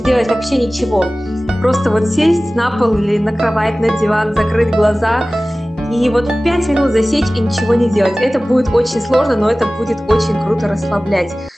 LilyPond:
<<
  \new Staff \with { instrumentName = "Five-string banjo" } { \time 3/4 \key d \lydian \tempo 4 = 125 d''8 e''4. fis''4 | fis''8 cis''2 r8 | r4 e''4 cis''4 | cis''8. e''4 fis''16 e''8. r16 |
r4 a''4 fis''4 | fis''8. a''4 b''16 a''8. r16 | r4 e''4 cis''4 | cis''2~ cis''8 r8 | }
  \new Staff \with { instrumentName = "Five-string banjo" } { \time 3/4 \key d \lydian r2. | r2. | r2. | r2. |
d8 a8 d'8 a8 d'8 a8 | a8 cis'8 fis'8 cis'8 fis'8 cis'8 | gis8 cis'8 b8 cis'8 b8 cis'8 | gis8 cis'8 b8 cis'8 b8 cis'8 | }
  \new Staff \with { instrumentName = "Nylon-string guitar" } { \time 3/4 \key d \lydian << { fis'8 d'8 a8 fis'8 d'8 a8~ | a8 cis'8 a8 gis'8 cis'8 a8 | r8 gis'8 cis'8 gis'8 gis'8 cis'8~ | cis'8 a'8 cis'8 a'8 a'8 cis'8 |
r8 d'8 a8 fis'8 d'8 a8~ | a8 cis'8 a8 a'8 cis'8 a8 | r8 gis'8 cis'8 gis'8 gis'8 cis'8~ | cis'8 gis'8 cis'8 gis'8 gis'8 cis'8 | } \\ { d2. | fis,2. | e2. | e2. |
d2. | fis,2. | e2. | e2. | } >> }
  \new Staff \with { instrumentName = "Upright bass" } { \clef bass \time 3/4 \key d \lydian d,2. | fis,2. | e,2. | e,2. |
d,2. | fis,2. | e,2. | e,2. | }
>>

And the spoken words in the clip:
делать вообще ничего. Просто вот сесть на пол или на кровать, на диван, закрыть глаза и вот пять минут засечь и ничего не делать. Это будет очень сложно, но это будет очень круто расслаблять.